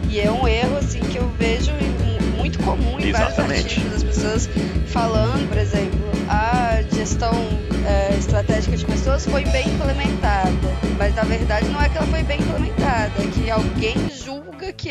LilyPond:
<<
  \new Staff \with { instrumentName = "FM bass" } { \clef bass \time 4/4 \key f \lydian \tempo 4 = 153 f,,8 f,,8 c,8 f,,8 a,,8 f,,8 f,,8 b,,8 | c,8 c,8 g,8 c,8 e,8 c,8 c,8 c,8 | g,,8 g,,8 d,8 g,,8 b,,8 g,,8 g,,8 ees,8 | ees,8 ees,8 bes,8 ees,8 g,8 ees,8 ees,8 ees,8 |
f,,8 f,,8 c,8 f,,8 a,,8 f,,8 f,,8 b,,8 | c,8 c,8 g,8 c,8 e,8 c,8 c,8 c,8 | c,8 c,8 c,4 c,8 c,8 c,8 c,8 | c,4 c,4 c,8 c,8 c,8 a,,8 |
aes,,8 aes,,8 aes,,4 aes,,8 aes,,8 aes,,8 aes,,8 | }
  \new DrumStaff \with { instrumentName = "Drums" } \drummode { \time 4/4 <bd cymr>8 sn8 <bd cymr>8 sn8 <bd cymr>8 sn8 <bd cymr>8 sn8 | <bd cymr>8 sn8 <bd cymr>8 sn8 <bd cymr>8 sn8 <bd sn>8 sn8 | <cymc bd cymr>8 sn8 <bd cymr>8 sn8 <bd cymr>8 sn8 <bd cymr>8 sn8 | <bd cymr>8 sn8 <bd cymr>8 sn8 <bd cymr>8 sn8 <bd cymr>8 sn8 |
<bd cymr>8 sn8 <bd cymr>8 sn8 <bd cymr>8 sn8 <bd cymr>8 sn8 | <bd cymr>8 sn8 <bd cymr>8 sn8 <bd cymr>8 sn8 <bd cymr>8 sn8 | <cymc bd>8 sn16 bd16 <cymc bd>8 sn8 <cymc bd>8 sn16 bd16 <cymc bd>8 sn8 | <cymc bd>8 sn16 bd16 <cymc bd>8 sn8 <cymc bd>8 sn16 bd16 <cymc bd>8 sn8 |
<cymc bd>8 sn16 bd16 <cymc bd>8 sn8 <cymc bd>8 sn16 bd16 <cymc bd>8 sn8 | }
>>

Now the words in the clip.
E é um erro, assim, que eu vejo muito comum em vários Exatamente. artigos, as pessoas falando, por exemplo, a gestão é, estratégica de pessoas foi bem implementada. Mas na verdade não é que ela foi bem implementada, é que alguém julga que